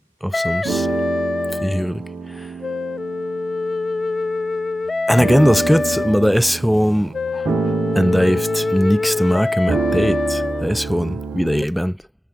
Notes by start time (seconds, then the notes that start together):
0.34 E5
0.63 F2 F3 C#5
0.68 A3 E4 G4 D5
2.62 C5
2.98 A4
4.90 E5
5.17 E2 E3
5.22 A#3 D4 D5
5.28 G4
7.15 C5
7.45 A2 E3 A#3 C#4 G4 A4
9.36 E5
9.67 D2 D3 C4 E4 D5
9.73 F4
11.62 C5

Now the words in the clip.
Of soms figuurlijk. En again, dat is kut, maar dat is gewoon... En dat heeft niks te maken met tijd. Dat is gewoon wie dat jij bent.